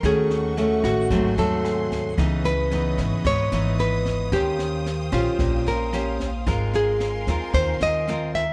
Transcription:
0.03 0.80 D#2 medium
0.03 1.08 D#3 medium
0.03 0.53 A3 medium
0.03 0.53 C#4 medium
0.03 2.16 F#4 medium
0.03 0.53 F#4 medium
0.03 0.84 G#4 medium
0.03 1.10 D#5 medium
0.03 2.16 F#5 medium
0.03 1.10 C#6 medium
0.03 kick soft
0.03 cross-stick soft
0.03 snare soft
0.30 snare soft
0.57 1.09 A3 medium
0.57 1.09 C#4 soft
0.57 1.09 F#4 medium
0.57 snare soft
0.84 1.12 A1 medium
0.84 1.39 F#4 medium
0.84 kick soft
0.84 cross-stick medium
0.84 snare soft
1.10 1.35 G#1 medium
1.10 2.15 G#2 medium
1.10 1.33 F#3 medium
1.10 1.33 A3 medium
1.10 1.33 C4 medium
1.10 2.16 G#5 medium
1.10 2.16 C6 medium
1.10 kick medium
1.10 snare soft
1.37 2.14 D#2 medium
1.37 2.14 F#3 medium
1.37 2.14 A3 medium
1.37 2.14 C4 medium
1.37 1.88 A4 medium
1.37 snare soft
1.65 cross-stick medium
1.65 snare soft
1.91 kick soft
1.91 snare soft
2.17 2.94 C#2 medium
2.17 3.22 C#3 soft
2.17 2.52 E3 medium
2.17 2.52 B3 medium
2.17 2.53 D#4 medium
2.17 4.30 B4 medium
2.17 4.30 C#5 medium
2.17 4.30 D#5 medium
2.17 6.43 D#6 medium
2.17 kick medium
2.17 cross-stick medium
2.17 snare soft
2.45 3.21 B4 medium
2.45 snare soft
2.71 3.48 E3 medium
2.71 3.48 B3 medium
2.71 3.48 D#4 soft
2.71 snare soft
2.98 3.10 G#1 medium
2.98 kick soft
2.98 snare soft
3.25 3.50 G#1 medium
3.25 4.30 G#2 soft
3.25 3.80 C#5 medium
3.25 kick medium
3.25 cross-stick medium
3.25 snare soft
3.52 4.28 G#1 medium
3.52 4.28 E3 medium
3.52 4.28 B3 medium
3.52 4.28 D#4 medium
3.52 snare soft
3.79 4.34 B4 medium
3.79 snare soft
4.05 kick soft
4.05 snare soft
4.32 5.09 D#2 medium
4.32 5.37 D#3 medium
4.32 4.85 C#4 medium
4.32 4.86 G4 medium
4.32 5.09 G4 medium
4.32 6.45 C5 medium
4.32 4.86 C5 medium
4.32 8.52 F5 medium
4.32 6.45 G5 medium
4.32 kick soft
4.32 cross-stick medium
4.32 snare soft
4.59 snare soft
4.86 snare soft
5.12 5.25 A#1 medium
5.12 5.88 C#4 medium
5.12 5.69 F4 medium
5.12 5.89 G4 medium
5.12 5.89 C5 medium
5.12 kick soft
5.12 cross-stick medium
5.12 snare soft
5.39 5.64 A#1 medium
5.39 6.44 A#2 medium
5.39 kick medium
5.39 snare soft
5.66 6.42 A#1 medium
5.66 6.17 A#4 medium
5.66 snare soft
5.93 6.28 C#4 medium
5.93 6.28 G4 medium
5.93 6.28 C5 medium
5.93 cross-stick soft
5.93 snare soft
6.20 kick soft
6.20 snare soft
6.45 7.23 G#1 medium
6.45 7.51 G#3 medium
6.45 7.23 C4 medium
6.45 7.23 F4 medium
6.45 8.52 A#4 medium
6.45 7.23 A#4 medium
6.45 8.52 G#5 medium
6.45 8.52 C6 medium
6.45 kick soft
6.45 cross-stick medium
6.45 snare soft
6.74 7.58 G#4 medium
6.74 snare soft
7.00 snare soft
7.27 7.40 D#2 medium
7.27 8.04 C4 medium
7.27 8.04 F4 medium
7.27 8.04 A#4 medium
7.27 kick soft
7.27 snare soft
7.53 7.79 D#2 medium
7.53 8.52 D#3 soft
7.53 7.82 C5 medium
7.53 kick medium
7.53 cross-stick medium
7.53 snare soft
7.80 8.52 D#2 medium
7.80 8.32 D#5 medium
7.80 snare soft
8.07 8.43 C4 medium
8.07 8.43 F4 medium
8.07 8.43 A#4 medium
8.07 snare soft
8.34 8.52 E5 medium
8.34 kick soft
8.34 snare soft

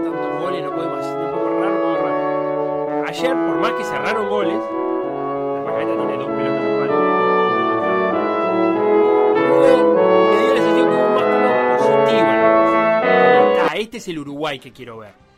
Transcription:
0.00 0.10 E3 medium
0.10 0.41 D3 medium
0.10 0.73 F#4 medium
0.10 0.40 B4 medium
0.41 0.55 C#3 medium
0.41 0.71 C#5 medium
0.71 1.32 C#3 medium
0.71 1.02 E4 medium
0.71 1.32 E5 medium
1.02 1.34 G#4 medium
1.32 1.96 E3 medium
1.32 1.63 A4 medium
1.32 2.86 C#5 medium
1.63 1.93 G#4 medium
1.94 2.86 D3 medium
1.94 2.54 F#4 medium
2.56 2.95 A4 medium
2.87 3.01 D3 medium
3.17 3.57 E3 medium
3.17 3.50 G#4 medium
3.17 4.43 B4 medium
3.49 3.79 F#4 medium
3.79 4.37 G#2 medium
3.79 4.11 G#4 medium
4.10 4.40 B4 medium
4.41 4.55 A2 medium
4.41 5.04 E4 medium
4.41 5.65 C#5 medium
4.71 5.02 B2 medium
5.02 5.64 C#3 medium
5.02 5.33 F#4 medium
5.34 5.48 G#4 medium
5.65 5.94 A2 medium
5.65 5.79 E3 medium
5.65 6.23 E4 medium
5.65 6.23 C#5 medium
5.96 6.10 B2 medium
5.96 6.10 G#3 medium
6.27 6.57 C#3 medium
6.27 6.60 A3 medium
6.27 6.87 E4 medium
6.27 6.90 E5 medium
6.58 6.90 C#3 medium
6.58 6.88 G#3 medium
6.88 7.19 D3 medium
6.88 7.49 F#3 medium
6.88 7.49 A4 medium
6.88 7.81 D5 loud
7.19 7.51 B2 medium
7.50 7.80 A2 medium
7.50 8.13 A3 medium
7.50 7.80 F#4 medium
7.80 8.11 F#2 medium
7.80 8.13 F#4 medium
7.80 8.11 D5 medium
8.11 8.26 G#2 medium
8.11 8.44 G#3 medium
8.11 9.34 E4 medium
8.11 8.72 E5 loud
8.43 8.73 A2 medium
8.43 8.73 F#3 medium
8.73 9.04 B2 medium
8.73 9.05 G#3 medium
8.73 9.34 G#4 medium
9.04 9.34 B2 medium
9.04 9.34 B3 medium
9.34 9.65 C#3 medium
9.34 9.97 E3 medium
9.34 9.49 A4 medium
9.34 9.97 B4 medium
9.66 9.98 G#2 medium
9.66 9.80 B4 medium
9.95 10.59 A2 medium
9.95 10.25 F#3 medium
9.95 10.56 A4 medium
9.95 10.56 C#5 loud
10.26 10.40 G#3 medium
10.56 10.88 E3 loud
10.56 11.17 G#3 medium
10.56 11.17 G#4 medium
10.56 10.90 B4 medium
10.88 11.20 B2 medium
10.88 11.20 D#5 medium
11.17 11.48 G#2 medium
11.17 11.78 B3 loud
11.17 11.78 G#4 medium
11.17 11.48 E5 medium
11.48 11.78 B2 loud
11.48 11.62 D#5 medium
11.79 12.09 C#3 medium
11.79 12.69 A3 loud
11.79 12.09 A4 medium
11.79 12.18 C#5 medium
12.09 12.39 A2 medium
12.09 12.40 A4 medium
12.40 12.79 E2 medium
12.40 12.80 C#5 medium
12.40 13.04 E5 loud
12.71 13.01 A3 loud
13.01 13.30 F#2 medium
13.01 13.41 B3 loud
13.01 13.68 B4 loud
13.01 13.35 D#5 medium
13.33 13.46 G#2 medium
13.33 13.64 C#5 medium
13.63 13.68 F#2 medium
13.63 13.68 D#3 loud
13.63 13.68 D#5 loud

